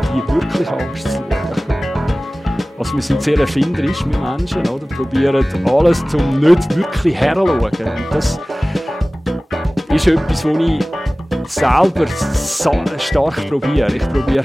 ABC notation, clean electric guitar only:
X:1
M:4/4
L:1/16
Q:1/4=117
K:Emix
V:1 name="Clean electric guitar"
[A,EGc]2 z [A,EGe] z2 [A,EGc] z [A,EGc]2 [A,EGc] z3 [A,EGc]2 | [A,EGc]2 z [A,EGe] z2 [A,EGc] z [A,EGc]2 [A,EGc] z3 [A,EGc]2 | [A,EGc]2 z [A,EGe] z2 [A,EGc] z [A,EGc]2 z4 [A,EGc]2 | [B,FGd]2 z [B,FGe] z [B,FGd]2 z3 [B,FGd]2 z2 [B,FGd]2 |
[B,FGd]2 z [B,FGe] z [B,FGd]2 z3 [B,FGd]2 z [B,FGd]2 z | [B,FGd]2 z [B,FGe] z [B,FGd]2 z3 [B,FGd]2 z2 [B,FGd]2 | [=CE=Gd]2 z [CEGe] z [CEGd]2 z3 [CEGd]2 z2 [CEGd]2 |]